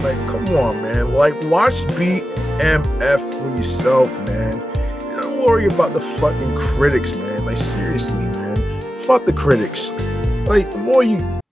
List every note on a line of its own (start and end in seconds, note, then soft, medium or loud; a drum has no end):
0.00 0.40 G1 medium
0.00 0.96 G3 loud
0.00 0.46 A#3 medium
0.00 0.92 A#3 medium
0.00 0.94 D4 medium
0.00 0.47 F4 medium
0.00 0.95 F4 medium
0.00 0.47 G4 medium
0.00 0.90 G4 medium
0.00 0.90 G4 loud
0.00 0.47 A#4 medium
0.00 0.90 F5 medium
0.00 0.43 G5 medium
0.00 0.90 G5 medium
0.00 0.96 A5 loud
0.24 closed hi-hat soft
0.46 0.67 G1 medium
0.46 0.91 A#5 medium
0.46 closed hi-hat medium
0.72 closed hi-hat soft
0.89 2.31 A#3 medium
0.89 0.96 A#4 medium
0.93 1.15 A#1 loud
0.93 8.52 A#3 medium
0.93 2.31 C4 medium
0.93 2.31 D4 medium
0.93 2.32 F4 medium
0.93 1.21 A4 loud
0.93 2.32 A#4 loud
0.93 8.52 D5 medium
0.93 11.41 A5 medium
0.93 8.52 C6 medium
0.93 muted clean electric guitar stroke loud
0.93 kick loud
0.93 closed hi-hat medium
1.19 1.91 A#4 loud
1.19 muted clean electric guitar stroke soft
1.19 closed hi-hat soft
1.42 muted clean electric guitar stroke soft
1.42 closed hi-hat medium
1.67 1.85 F1 loud
1.67 muted clean electric guitar stroke medium
1.67 closed hi-hat soft
1.89 2.16 C5 loud
1.89 muted clean electric guitar stroke soft
1.89 snare loud
1.89 closed hi-hat medium
2.14 2.84 A4 loud
2.14 closed hi-hat soft
2.35 2.57 A#1 loud
2.35 4.21 A#3 loud
2.35 2.85 A#3 medium
2.35 4.22 C4 medium
2.35 2.85 C4 medium
2.35 4.22 D4 medium
2.35 2.85 D4 medium
2.35 4.22 F4 medium
2.35 2.85 A4 loud
2.35 4.23 A4 loud
2.35 closed hi-hat medium
2.62 2.80 D2 medium
2.62 kick loud
2.62 closed hi-hat soft
2.84 3.11 G4 loud
2.84 kick loud
2.84 closed hi-hat medium
3.10 3.81 F4 loud
3.10 closed hi-hat soft
3.32 muted clean electric guitar stroke loud
3.32 closed hi-hat medium
3.57 3.75 F1 loud
3.57 muted clean electric guitar stroke soft
3.57 closed hi-hat soft
3.79 4.27 A#3 medium
3.79 4.27 C4 medium
3.79 4.49 D4 medium
3.79 4.28 D4 medium
3.79 4.28 F4 medium
3.79 snare loud
3.79 closed hi-hat medium
4.05 snare soft
4.05 closed hi-hat soft
4.26 4.48 A#1 medium
4.26 4.69 A#3 loud
4.26 4.69 C4 medium
4.26 4.70 D4 medium
4.26 4.70 F4 medium
4.26 4.70 A4 loud
4.26 closed hi-hat medium
4.52 closed hi-hat soft
4.74 6.12 A#3 medium
4.74 6.12 C4 medium
4.74 6.13 D4 medium
4.74 5.66 D4 loud
4.74 6.13 F4 medium
4.74 6.13 A4 medium
4.74 muted clean electric guitar stroke loud
4.74 kick loud
4.74 closed hi-hat medium
5.00 muted clean electric guitar stroke soft
5.00 closed hi-hat soft
5.22 muted clean electric guitar stroke soft
5.22 closed hi-hat medium
5.47 5.66 F1 loud
5.47 muted clean electric guitar stroke medium
5.47 closed hi-hat soft
5.70 5.97 F4 loud
5.70 muted clean electric guitar stroke soft
5.70 snare loud
5.70 closed hi-hat medium
5.95 6.17 G4 medium
5.95 closed hi-hat soft
6.16 6.38 A#1 loud
6.16 8.02 A#3 loud
6.16 6.65 A#3 medium
6.16 8.03 C4 medium
6.16 6.66 C4 medium
6.16 8.03 D4 medium
6.16 6.66 D4 medium
6.16 8.03 F4 medium
6.16 7.63 A4 loud
6.16 6.66 A4 medium
6.16 8.04 A4 loud
6.16 closed hi-hat medium
6.43 6.92 D2 medium
6.43 closed hi-hat soft
6.65 kick loud
6.65 closed hi-hat medium
6.91 7.09 F1 medium
6.91 closed hi-hat soft
7.13 muted clean electric guitar stroke loud
7.13 closed hi-hat medium
7.38 8.02 A#1 medium
7.38 muted clean electric guitar stroke soft
7.38 closed hi-hat soft
7.60 8.08 A#3 medium
7.60 8.08 C4 medium
7.60 8.08 D4 medium
7.60 8.56 G4 loud
7.60 8.09 A4 medium
7.60 snare loud
7.60 closed hi-hat medium
7.86 closed hi-hat soft
8.08 8.29 A#1 medium
8.08 8.50 A#3 loud
8.08 8.50 C4 medium
8.08 8.51 D4 medium
8.08 8.51 F4 medium
8.08 8.51 A4 loud
8.08 closed hi-hat medium
8.34 closed hi-hat soft
8.54 8.76 G1 loud
8.54 9.93 G3 medium
8.54 9.93 A#3 medium
8.54 9.93 D4 medium
8.54 9.94 F4 medium
8.54 11.41 G4 medium
8.54 8.83 A4 loud
8.54 11.41 F5 medium
8.54 9.94 A5 medium
8.54 muted clean electric guitar stroke loud
8.54 kick loud
8.54 closed hi-hat medium
8.81 9.26 A#4 loud
8.81 muted clean electric guitar stroke soft
8.81 closed hi-hat soft
9.03 muted clean electric guitar stroke soft
9.03 closed hi-hat medium
9.29 9.47 D2 loud
9.29 muted clean electric guitar stroke medium
9.29 closed hi-hat soft
9.51 9.63 C5 loud
9.51 muted clean electric guitar stroke soft
9.51 snare loud
9.51 closed hi-hat medium
9.76 10.49 A4 loud
9.76 closed hi-hat soft
9.97 10.19 G1 loud
9.97 11.41 G3 loud
9.97 11.41 A#3 medium
9.97 10.46 A#3 loud
9.97 11.41 D4 medium
9.97 10.46 F4 medium
9.97 11.41 F4 medium
9.97 10.46 G4 medium
9.97 10.47 A4 medium
9.97 11.41 A5 loud
9.97 closed hi-hat medium
10.24 10.42 A#1 medium
10.24 kick loud
10.24 closed hi-hat soft
10.46 10.74 G4 medium
10.46 kick loud
10.46 closed hi-hat medium
10.72 11.41 F4 loud
10.72 closed hi-hat soft
10.94 muted clean electric guitar stroke loud
10.94 closed hi-hat medium
11.19 11.37 F1 loud
11.19 muted clean electric guitar stroke soft
11.19 closed hi-hat soft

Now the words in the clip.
Like, come on, man. Like, watch BMF for yourself, man. Don't worry about the fucking critics, man. Like, seriously, man. Fuck the critics. Like, the more you,